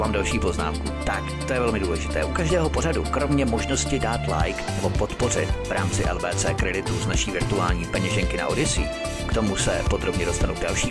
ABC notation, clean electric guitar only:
X:1
M:4/4
L:1/16
Q:"Swing 16ths" 1/4=110
K:Ddor
V:1 name="Clean electric guitar"
D z d z A, C z D d z D z D F z D | D z d z A, C z D d z D z D F z D | G z g z D F z G g z G z G B z G | A, z A z E, G, z A, A z A, z A, C z D |
D z d z A, C z D d z D z D F z D |]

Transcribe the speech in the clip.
mám další poznámku. Tak, to je velmi důležité. U každého pořadu, kromě možnosti dát like nebo podpořit v rámci LBC kreditů z naší virtuální peněženky na Odyssey, k tomu se podrobně dostanu v další